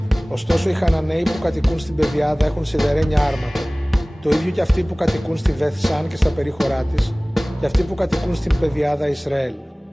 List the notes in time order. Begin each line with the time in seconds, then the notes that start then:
0.11 A2, kick, open hi-hat
0.49 F#2, snare
0.88 E2, kick, open hi-hat
1.25 D2, snare, open hi-hat
1.64 C#2, kick, open hi-hat
2.02 B1, snare, open hi-hat
2.41 A1, kick, open hi-hat
2.79 G1, snare
3.02 floor tom
3.17 A1, kick, crash
3.55 C#2, snare, open hi-hat
3.93 E2, kick, open hi-hat
4.32 F#2, snare, open hi-hat
4.69 E2, kick, open hi-hat
5.08 A2, snare, open hi-hat
5.45 G2, kick, open hi-hat
5.83 F#2, snare, open hi-hat
6.22 E2, kick, open hi-hat
6.60 C#2, snare
6.98 A1, kick, open hi-hat
7.36 B1, snare, open hi-hat
7.75 C#2, kick, open hi-hat
8.12 A1, snare, open hi-hat
8.50 B1, kick, open hi-hat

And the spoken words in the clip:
Ωστόσο οι Χαναναίοι που κατοικούν στην Πεδιάδα έχουν σιδερένια άρματα. Το ίδιο και αυτοί που κατοικούν στη Βεθσάν και στα περίχωρά της, και αυτοί που κατοικούν στην Πεδιάδα Ισραήλ.